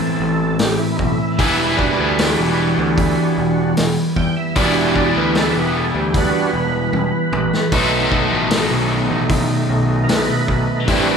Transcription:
Already playing: overdriven electric guitar A2 E3 A3 C4 E4, tonewheel organ A4
0.20 picked electric bass A1
0.59 picked electric bass A1, tonewheel organ G4, snare, open hi-hat
0.79 tonewheel organ E4
0.96 picked electric bass B1, tonewheel organ D#4, kick
1.02 tonewheel organ E4
1.39 picked electric bass E1, overdriven electric guitar E3 G3 B3 E4, kick, open hi-hat
1.77 tonewheel organ G3 D4 F#4, kick
1.99 picked electric bass D2
2.19 snare, open hi-hat
2.38 picked electric bass E1
2.78 picked electric bass D2
2.98 kick, open hi-hat
3.38 picked electric bass E1, tonewheel organ G3 D4 F#4
3.77 picked electric bass E1, snare, open hi-hat
4.16 picked electric bass E2, tonewheel organ G5, kick
4.36 tonewheel organ E5
4.56 picked electric bass E1, overdriven electric guitar E3 G3 B3 E4, tonewheel organ G3 D4 F#4 D5, kick, open hi-hat
4.76 tonewheel organ E5
4.96 tonewheel organ D5, kick
5.16 picked electric bass D2, tonewheel organ B4
5.35 tonewheel organ A4, snare, open hi-hat
5.55 picked electric bass E1, tonewheel organ B4
5.77 tonewheel organ A4
5.95 picked electric bass D2, tonewheel organ G4
6.14 tonewheel organ G3 D4 F#4 B4, kick, open hi-hat
6.53 picked electric bass E1
6.93 picked electric bass E1, high tom
7.32 picked electric bass A1, mid tom
7.53 snare
7.72 picked electric bass B1, overdriven electric guitar B2 D#3 F#3 B3 D#4 A4, tonewheel organ A3 D#4, kick, open hi-hat
8.12 kick
8.33 picked electric bass A1
8.50 snare, open hi-hat
8.71 picked electric bass B1
9.10 picked electric bass A1
9.29 kick, open hi-hat
9.69 picked electric bass B1
10.04 tonewheel organ A#4
10.08 picked electric bass B1, tonewheel organ D#4 B4, snare, open hi-hat
10.48 picked electric bass B1, tonewheel organ D#4 B4, kick
10.88 picked electric bass A1, overdriven electric guitar A2 E3 A3 C4 E4, tonewheel organ G3 C4 D4 B4, kick, open hi-hat

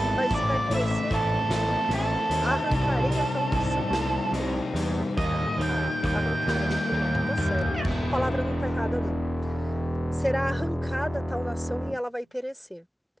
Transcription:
Already playing: picked electric bass G#1, overdriven electric guitar E3 G3 B3 E4, clean electric guitar B3 E4, lead electric guitar A4
0.30 picked electric bass A1, overdriven electric guitar A2 E3 A3 C4 E4, kick, closed hi-hat
0.34 lead electric guitar D5
0.70 picked electric bass A1, overdriven electric guitar A3 C4 E4, closed hi-hat
0.74 lead electric guitar E5
1.11 picked electric bass A1, overdriven electric guitar E3 A3 C4 E4, lead electric guitar A4, kick, closed hi-hat
1.49 picked electric bass A1, overdriven electric guitar A3 C4 E4, snare, closed hi-hat
1.54 lead electric guitar A4
1.89 picked electric bass A1, overdriven electric guitar E3 A3 C4 E4, closed hi-hat
1.94 lead electric guitar A4
2.30 picked electric bass D#2, overdriven electric guitar A3 C4 E4, closed hi-hat
2.70 picked electric bass C2, overdriven electric guitar C3 G3 C4 D#4, kick, closed hi-hat
3.11 overdriven electric guitar G3 C4 D#4, closed hi-hat
3.52 picked electric bass C2, overdriven electric guitar C3 G3 C4 D#4, kick, closed hi-hat
3.90 picked electric bass C2, overdriven electric guitar D#4, snare, closed hi-hat
3.94 overdriven electric guitar G3 C4
4.32 picked electric bass C2, overdriven electric guitar C3 G3 C4 D#4, closed hi-hat
4.74 picked electric bass E2, overdriven electric guitar G3 C4 D#4, closed hi-hat
5.17 picked electric bass D#2, overdriven electric guitar D#3 G3 A#3 D#4, lead electric guitar D#5, kick, closed hi-hat
5.58 picked electric bass D#2, overdriven electric guitar G3 A#3 D#4, lead electric guitar G5, closed hi-hat
6.03 picked electric bass D#2, overdriven electric guitar D#3 G3 A#3 D#4, lead electric guitar G5, kick, closed hi-hat
6.47 picked electric bass D#2, overdriven electric guitar G3 A#3 D#4, snare
6.70 snare
6.92 picked electric bass D#2, overdriven electric guitar D#3 G3 A#3 D#4
7.15 mid tom
7.37 picked electric bass D#2, overdriven electric guitar G3 A#3 D#4, mid tom
7.61 floor tom
7.83 picked electric bass E1, overdriven electric guitar E2 B2, clean electric guitar E3 G#3 B3 E4, kick, crash
7.89 overdriven electric guitar E3

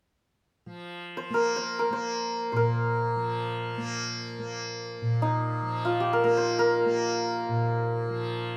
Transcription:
0.66 tanpura F3
1.17 santur C5
1.30 tanpura A#3, santur A#4
1.56 santur C5
1.79 santur A#4
1.90 tanpura A#3, santur C5
2.52 tanpura A#2, santur C5
2.56 santur A#4
3.16 tanpura F3
3.77 tanpura A#3
4.39 tanpura A#3
5.02 tanpura A#2
5.22 santur D#4
5.62 tanpura F3
5.85 santur F4
6.00 santur G4
6.13 santur A#4
6.24 tanpura A#3, santur A#4
6.37 santur C5
6.59 santur A#4
6.85 tanpura A#3
7.49 tanpura A#2
8.09 tanpura F3

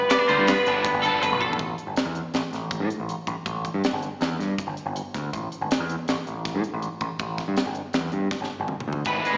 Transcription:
Already playing: clean electric guitar G2 B4
0.09 clean electric guitar B3 D5, muted overdriven electric guitar stroke, snare, closed hi-hat
0.19 clean electric guitar D4
0.27 picked electric bass D2, clean electric guitar D3 F4 C5, overdriven electric guitar F3 B3 D4, closed hi-hat
0.31 overdriven electric guitar D3
0.38 picked electric bass G2
0.46 clean electric guitar B3 B4, muted overdriven electric guitar stroke, snare, closed hi-hat
0.66 picked electric bass G1, overdriven electric guitar D3 F3 B3 D4, clean electric guitar D4, closed hi-hat
0.84 clean electric guitar G2 B3, muted overdriven electric guitar stroke, kick, closed hi-hat
0.94 picked electric bass G1
1.02 overdriven electric guitar F3 B3 D4, clean electric guitar A4, closed hi-hat
1.06 overdriven electric guitar D3
1.22 picked electric bass G1, clean electric guitar F2 B4, muted overdriven electric guitar stroke, closed hi-hat
1.32 picked electric bass B1
1.40 clean electric guitar G2 A4, muted overdriven electric guitar stroke, kick
1.50 picked electric bass E2, floor tom
1.59 picked electric bass A1, kick, closed hi-hat
1.78 closed hi-hat
1.87 picked electric bass G1
1.96 snare, closed hi-hat
2.05 picked electric bass E2
2.15 closed hi-hat
2.34 picked electric bass A1, snare, closed hi-hat
2.53 picked electric bass A1, snare, closed hi-hat
2.71 kick, closed hi-hat
2.80 picked electric bass A2
2.90 closed hi-hat
3.00 picked electric bass A1
3.09 closed hi-hat
3.27 picked electric bass A1, kick, closed hi-hat
3.46 picked electric bass A1, kick, closed hi-hat
3.65 kick, closed hi-hat
3.74 picked electric bass G2
3.84 snare, closed hi-hat
3.93 picked electric bass G1
4.02 closed hi-hat
4.21 picked electric bass E2, snare, closed hi-hat
4.39 picked electric bass G2, snare, closed hi-hat
4.58 kick, closed hi-hat
4.67 picked electric bass G1
4.77 closed hi-hat
4.86 picked electric bass G1
4.96 closed hi-hat
5.14 picked electric bass D2, kick, snare, closed hi-hat
5.33 picked electric bass A1, kick, closed hi-hat
5.52 closed hi-hat
5.61 picked electric bass G1
5.71 snare, closed hi-hat
5.80 picked electric bass E2
5.90 closed hi-hat
6.08 picked electric bass A1, snare, closed hi-hat
6.27 picked electric bass A1, closed hi-hat
6.45 kick, snare, closed hi-hat
6.55 picked electric bass A2
6.64 closed hi-hat
6.74 picked electric bass A1
6.82 closed hi-hat
7.01 picked electric bass A1, kick, closed hi-hat
7.19 picked electric bass A1, kick, closed hi-hat
7.38 kick, snare, closed hi-hat
7.48 picked electric bass G2
7.57 snare, closed hi-hat
7.66 picked electric bass G1
7.75 closed hi-hat
7.93 picked electric bass E2, snare, closed hi-hat
8.12 picked electric bass G2, closed hi-hat
8.31 kick, snare
8.41 picked electric bass G1, snare
8.60 picked electric bass G1
8.68 mid tom
8.80 mid tom
8.88 picked electric bass D2
8.93 floor tom
9.05 picked electric bass G#1, clean electric guitar G#2 B4, overdriven electric guitar G#3 D4 E4 B4, kick, closed hi-hat
9.24 clean electric guitar G#3, overdriven electric guitar D4 E4 B4, snare, closed hi-hat
9.34 picked electric bass D2

